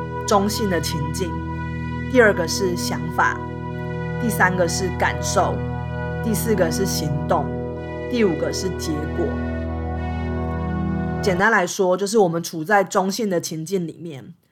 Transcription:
Already playing: E2 B2 B4
8.70 E2 F#4
9.23 G3
9.60 E4
9.73 E5
10.37 C5

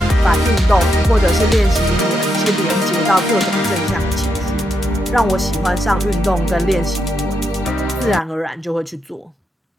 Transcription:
Already playing: G#3 C4 F4 A#4
0.09 D#1 D#3 G3 A#3 D#4 G4 A#4 D#5, kick, closed hi-hat, shaker
0.22 shaker
0.34 open hi-hat, shaker
0.46 D#1 G3 A#3 D#4 A#4 G5, closed hi-hat, shaker
0.57 D#1 G3 A#3 D#4 A#4 D#5, kick, snare, closed hi-hat, shaker
0.69 shaker
0.80 D#1 G3 A#3 D#4 G4 A#4 C5, open hi-hat, shaker
0.93 D#1 G3 A#3 D#4 A#4 D#5, closed hi-hat, shaker
1.05 D#1 G3 A#3 D#4 A#4 D#5, kick, closed hi-hat, shaker
1.16 D#1 G3 A#3 D#4 A#4 F5, shaker
1.28 open hi-hat, shaker
1.40 D#1 G3 A#3 D#4 A#4 D#5, closed hi-hat, shaker
1.52 kick, snare, closed hi-hat, shaker
1.64 D#1 G3 A#3 D#4 A#4 F5, shaker
1.76 D#1 G3 A#3 D#4 A#4 D#5, open hi-hat, shaker
1.87 closed hi-hat, shaker
1.98 G3 A#3 D#4 F4 A#4 D#5, closed hi-hat, shaker
2.11 closed hi-hat, shaker
2.23 open hi-hat, shaker
2.35 G3 A#3 D#4 A#4 G5, closed hi-hat, shaker
2.46 G3 A#3 D#4 A#4 D#5, snare, closed hi-hat, shaker
2.58 closed hi-hat, shaker
2.69 G3 A#3 D#4 A#4 C5, open hi-hat, shaker
2.82 G3 A#3 D#4 A#4 D#5, closed hi-hat, shaker
2.94 G3 A#3 D#4 A#4 D#5, closed hi-hat, shaker
3.05 G3 A#3 D#4 A#4 F5, closed hi-hat, shaker
3.17 G3 A#3 D#4 A#4 G5, snare, open hi-hat, shaker
3.29 G3 A#3 D#4 A#4 F5, closed hi-hat, shaker
3.41 snare, closed hi-hat, shaker
3.52 G3 A#3 D#4 G4 A#4 F5, closed hi-hat, shaker
3.64 G2 G3 A#3 D#4 A#4, open hi-hat, shaker
3.76 G3 A#3 D#4 A#4 G5, closed hi-hat, shaker
3.87 G1 G2 D3 G3 A#3 D4 G4 A#4 D5, closed hi-hat, impact, shaker
4.00 shaker
4.12 closed hi-hat, shaker
4.24 closed hi-hat, shaker
4.35 closed hi-hat, shaker
4.47 shaker
4.59 closed hi-hat, shaker
4.71 closed hi-hat, shaker
4.83 closed hi-hat, shaker
4.95 shaker
5.06 closed hi-hat, shaker
5.18 closed hi-hat, shaker
5.30 closed hi-hat, shaker
5.42 shaker
5.53 closed hi-hat, shaker
5.65 closed hi-hat, shaker
5.77 closed hi-hat, shaker
5.89 shaker
6.01 closed hi-hat, shaker
6.13 closed hi-hat, shaker
6.24 closed hi-hat, shaker
6.36 shaker
6.48 closed hi-hat, shaker
6.60 closed hi-hat, shaker
6.72 closed hi-hat, shaker
6.84 shaker
6.95 closed hi-hat, shaker
7.07 closed hi-hat, shaker
7.19 closed hi-hat, shaker
7.31 shaker
7.42 closed hi-hat, shaker
7.54 closed hi-hat, shaker
7.65 C2 C3 D#3 G3 C4 D#4 G4 C5 D#5, closed hi-hat, shaker
7.78 shaker
7.90 closed hi-hat, shaker
8.02 closed hi-hat, shaker
8.13 closed hi-hat, shaker

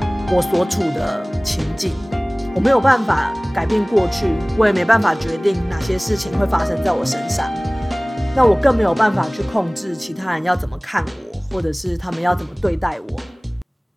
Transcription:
Already playing: D#3 G#3 F4
0.01 F1 G#3 C4 D#4 G4 G#5, kick, closed hi-hat
0.19 closed hi-hat
0.28 G5, kick, closed hi-hat, tambourine
0.46 closed hi-hat
0.54 F2, snare, clap, closed hi-hat, tambourine
0.71 F2, closed hi-hat
0.80 F5, open hi-hat, tambourine
0.98 F1, snare, closed hi-hat
1.02 D5
1.07 D#5, closed hi-hat, tambourine
1.25 closed hi-hat
1.33 F1, kick, closed hi-hat, tambourine
1.51 kick, closed hi-hat
1.59 G#1, snare, clap, closed hi-hat, tambourine
1.77 closed hi-hat
1.86 F#1, kick, snare, open hi-hat, tambourine
2.04 closed hi-hat
2.11 G1 F3 A#3 C#4 F4 G4 F5, kick, closed hi-hat
2.30 closed hi-hat
2.39 closed hi-hat, tambourine
2.56 kick, closed hi-hat
2.65 G2 G5, snare, clap, closed hi-hat, tambourine
2.82 G2, closed hi-hat
2.91 open hi-hat, tambourine
3.09 D#2, kick, snare, closed hi-hat
3.17 A#5, closed hi-hat, tambourine
3.35 C#2, closed hi-hat
3.44 C#2, kick, closed hi-hat, tambourine
3.61 kick, closed hi-hat
3.70 A#5, snare, clap, closed hi-hat, tambourine
3.88 closed hi-hat
3.96 A#1 F5, kick, open hi-hat, tambourine
4.14 F#1, closed hi-hat
4.22 G1 A#3 C#4 F4 G4, kick, closed hi-hat
4.40 closed hi-hat
4.49 kick, closed hi-hat, tambourine
4.67 closed hi-hat
4.75 G2, snare, clap, closed hi-hat, tambourine
4.93 G2, closed hi-hat
5.02 open hi-hat, tambourine
5.20 G1, snare, closed hi-hat
5.28 closed hi-hat, tambourine
5.46 closed hi-hat
5.54 G1, kick, closed hi-hat, tambourine
5.72 kick, closed hi-hat
5.81 A#1, snare, clap, closed hi-hat, tambourine
5.98 closed hi-hat
6.07 B1, kick, open hi-hat, tambourine
6.25 closed hi-hat
6.32 C2 C3 A#3 C4 D#4 G4, kick, closed hi-hat
6.51 closed hi-hat
6.60 D#5, closed hi-hat, tambourine
6.77 kick, closed hi-hat
6.86 C3, snare, clap, closed hi-hat, tambourine
7.03 C3, closed hi-hat
7.12 F5, open hi-hat, tambourine
7.30 G2, kick, snare, closed hi-hat
7.38 G5, closed hi-hat, tambourine
7.56 G1, closed hi-hat
7.65 G1, kick, closed hi-hat, tambourine
7.82 kick, closed hi-hat
7.91 F5, snare, clap, closed hi-hat, tambourine
8.09 closed hi-hat
8.17 C2, kick, open hi-hat, tambourine
8.35 B1, closed hi-hat
8.43 C2 A#3 C4 D#4 G4 D#5, kick, closed hi-hat
8.61 closed hi-hat
8.70 kick, closed hi-hat, tambourine
8.88 closed hi-hat
8.96 C3, snare, clap, closed hi-hat, tambourine
9.14 C3, closed hi-hat
9.23 open hi-hat, tambourine
9.40 C2, snare, closed hi-hat
10.54 G1, kick, closed hi-hat
10.81 closed hi-hat
10.98 A#1, kick, closed hi-hat
11.07 snare, clap, closed hi-hat
11.33 G1, closed hi-hat
11.51 snare, closed hi-hat
11.60 kick, closed hi-hat
11.78 G1
11.86 G1, kick, closed hi-hat
12.04 closed hi-hat
12.12 snare, clap, closed hi-hat
12.30 G2, kick
12.39 snare, closed hi-hat
12.56 F#1, closed hi-hat
12.65 G1, kick, closed hi-hat
12.92 closed hi-hat
13.09 A#1, kick, closed hi-hat
13.18 snare, clap, closed hi-hat
13.44 A#1, closed hi-hat

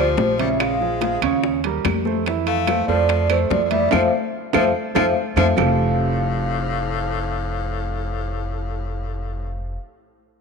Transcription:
Already playing: D2 C5
0.00 F3 F4 G4
0.17 A#1, high bongo, low bongo, high conga, low timbale
0.39 C#3 G3 C#4 C#5 E5, high conga, high timbale
0.60 G#3, high bongo, high conga, high timbale, claves
0.81 F3 F4 G#4, high bongo, high conga
1.01 F3 F4 G#4, high bongo, high conga, high timbale
1.22 D#2 C#3 C#4 C#5, high timbale, claves
1.43 high bongo, high conga
1.64 G3 G4 A#4, high bongo, high conga, high timbale
1.84 F2, high bongo, low bongo, high conga, high timbale, claves
2.05 A3 A4 C5, high bongo, high conga
2.26 E3 E4 E5, high bongo, high timbale
2.47 A3 F5, high conga, high timbale
2.67 A3 A4 C5, high bongo, high conga, high timbale, claves
2.87 F2 F3 A3 A4 C5 D5
3.09 high bongo, high conga, high timbale
3.29 E3 A3 A4 C5, high conga, high timbale, claves
3.50 F2 F3 D5, high bongo, low bongo, high conga, low timbale
3.65 F3 D5
3.70 E3 G3 E4 E5, high conga, high timbale
3.91 F2 F3 F4 A4 C5 E5 F5, low bongo, high conga, high timbale, claves
4.53 F2 F3 F4 A4 C5 E5 F5, low bongo, high conga, high timbale, claves
4.95 F2 F3 F4 A4 C5 E5 F5, low bongo, high conga, high timbale, claves
5.36 F2 F3 F4 A4 C5 E5 F5, low bongo, high conga, high timbale, claves
5.57 F1 A2 F3 C4 F4 G4 A4 F5, low bongo, low conga, low timbale, claves

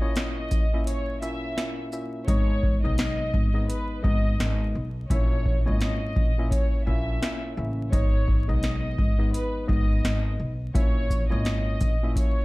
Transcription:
0.00 A#2 A#3 C#4 E4 C#5 D#5
0.16 snare, closed hi-hat
0.51 kick, closed hi-hat, shaker
0.73 A#2 A#3 C#4 E4 E5
0.87 C#5, closed hi-hat
1.21 A#2 A#3 C#4 E4 E5, closed hi-hat, shaker
1.57 A#2 A#3 C#4 E4 E5, snare, closed hi-hat
1.92 A#2 A#3 C#4 E4 E5, shaker
2.27 G#1 G#2 G#3 B3 D#4 C#5 D#5, kick, closed hi-hat
2.63 kick
2.83 B1 G#2 G#3 B3 D#4 D#5
2.98 snare, closed hi-hat
3.34 G#1, kick
3.54 G#2 G#3 B3 D#4 D#5
3.69 B4, closed hi-hat
4.03 G#1 G#2 G#3 B3 D#4 D#5, kick
4.40 G#1, snare, closed hi-hat
4.75 B1
5.09 A#1 A#2 A#3 C#4 E4 C#5 E5, kick, closed hi-hat
5.46 kick
5.65 G#1 A#2 A#3 C#4 E4 C#5 D#5
5.81 snare, closed hi-hat
6.16 A#1, kick
6.38 A#2 A#3 C#4 E4 E5
6.51 C#5, kick, closed hi-hat
6.86 A#1 A#2 A#3 C#4 E4 E5
7.21 A#2 A#3 C#4 E4 E5, snare, closed hi-hat
7.57 A1 C#3 A#3 C#4 E4 E5
7.92 G#1 G#2 G#3 B3 D#4 C#5 D#5, kick, closed hi-hat
8.28 kick
8.48 B1 G#2 G#3 B3 D#4 D#5
8.63 snare, closed hi-hat
8.99 G#1, kick
9.18 G#2 G#3 B3 D#4 D#5
9.33 B4, closed hi-hat
9.67 G#1 G#2 G#3 B3 D#4 D#5, kick
10.04 G#1, snare, closed hi-hat
10.40 B1
10.74 A#1 A#2 A#3 C#4 E4 C#5 E5, kick, closed hi-hat
11.10 kick, shaker
11.30 G#1 A#2 A#3 C#4 E4 C#5 D#5
11.45 snare, closed hi-hat
11.81 A#1, kick, closed hi-hat, shaker
12.03 A#2 A#3 C#4 E4 E5
12.16 C#5, kick, closed hi-hat

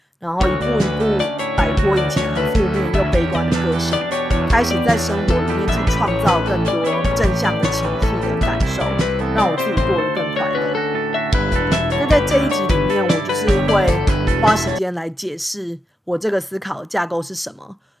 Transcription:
0.41 D2 F#4 C#5, kick, closed hi-hat
0.60 D2 D5, closed hi-hat
0.80 C#4 B4, snare, closed hi-hat
1.00 D3 A3 A4, closed hi-hat
1.19 C#4 D5, closed hi-hat
1.38 A2 E4 C#5, closed hi-hat
1.57 D2 C#4 C#5, kick, closed hi-hat
1.77 D2 F#4, kick, closed hi-hat
1.96 D5, closed hi-hat
2.16 D2 C#4 C#5, snare, closed hi-hat
2.35 D3 A3 B4, closed hi-hat
2.54 D2 C#4 A4, kick, snare, closed hi-hat
2.74 A2 E4, closed hi-hat
2.93 D2 B3 E5, kick, closed hi-hat
3.05 C#4
3.12 E2 G4 C#5, kick, closed hi-hat
3.32 E2 D5, closed hi-hat
3.51 D4 B4, snare, closed hi-hat
3.72 E3 G3 A4, closed hi-hat
3.90 B3 D5, closed hi-hat
4.01 D4
4.11 B2 G4 C#5, closed hi-hat
4.30 E2 D4 C#5, kick, closed hi-hat
4.49 E2, kick, closed hi-hat
4.54 G4
4.69 D5, closed hi-hat
4.88 E2 C#5, snare, closed hi-hat
4.93 D4
5.08 E3 G3 B4, closed hi-hat
5.28 E2 D4 A4, kick, closed hi-hat
5.47 B2 G4, closed hi-hat
5.68 A#1 B3 E5, kick, closed hi-hat
5.77 D4
5.86 A1 A2 G4 B4, kick, closed hi-hat
6.06 A1 C#5, closed hi-hat
6.26 C#4 B4, snare, closed hi-hat
6.46 E3 G3 A4, closed hi-hat
6.65 C#4 D5, closed hi-hat
6.83 E2 E4 C#5, closed hi-hat
6.93 G4
7.04 A1 C#4 C#5, kick, closed hi-hat
7.23 A1 A2 G4, kick, closed hi-hat
7.43 D5, closed hi-hat
7.63 A1 B3 C#5, snare, closed hi-hat
7.73 C#4
7.83 E3 G3 B4, closed hi-hat
8.02 A1 C#4 A4, kick, closed hi-hat
8.22 E2 G4, closed hi-hat
8.41 A1 B3 E5, kick, closed hi-hat
8.53 C#4
8.60 C2 C3 E4 C5, kick, closed hi-hat
8.80 C2 D5, closed hi-hat
8.99 C4 B4, snare, closed hi-hat
9.19 E3 B3 A4, closed hi-hat
9.38 C4 D5, closed hi-hat
9.58 C3 G4 C5, closed hi-hat
9.77 A1 C4 C5, kick, closed hi-hat
9.97 D2 A4
10.17 D5
10.36 F#4 C#5
10.55 D3 C#4 B4
10.75 F#4 A4
10.94 A2 A4
11.14 F#4 E5
11.32 G1 G2 E4 B4, kick, crash
11.52 E1 A4, kick, closed hi-hat
11.71 E4 E5, snare, closed hi-hat
11.90 D3 C#5, closed hi-hat
12.10 G1 G4 B4, kick, closed hi-hat
12.30 D2 E4 D5, closed hi-hat
12.49 D3 C#5, closed hi-hat
12.69 G1 G2 E4 B4, kick, closed hi-hat
12.90 A4, closed hi-hat
13.09 E4 D5, snare, closed hi-hat
13.29 D3 B4, closed hi-hat
13.47 G1 G4 C#5, kick, snare, closed hi-hat
13.68 E4 D5, snare, closed hi-hat
13.86 G1 D3 A4, kick, closed hi-hat
14.07 G1 G2 E4 B4, kick, closed hi-hat
14.27 E1 A4, kick, closed hi-hat
14.46 E4 E5, snare, closed hi-hat
14.66 D3 C#5, snare, closed hi-hat

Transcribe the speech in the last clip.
然后一步一步摆脱以前很负面又悲观的个性，开始在生活里面去创造更多正向的情绪跟感受，让我自己过得更快乐。那在这一集里面，我就是会花时间来解释我这个思考架构是什么，